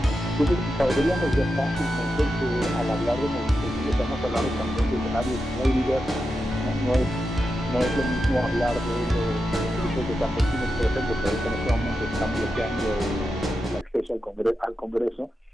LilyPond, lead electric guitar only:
\new Staff \with { instrumentName = "Lead electric guitar" } { \time 4/4 \key d \major \tempo 4 = 70 e''4 g''4 fis''4 e''4 | d''4. r2 r8 | e''4 g''4 e''4. r8 | fis''2. r4 | }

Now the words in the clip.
Yo creo que podríamos ver fácilmente que al hablar de movilización estamos hablando también de escenarios muy diversos. No, no es no es lo mismo hablar de los grupos de campesinos, por ejemplo, que ahorita en este momento están bloqueando el, el acceso al, congre- al Congreso,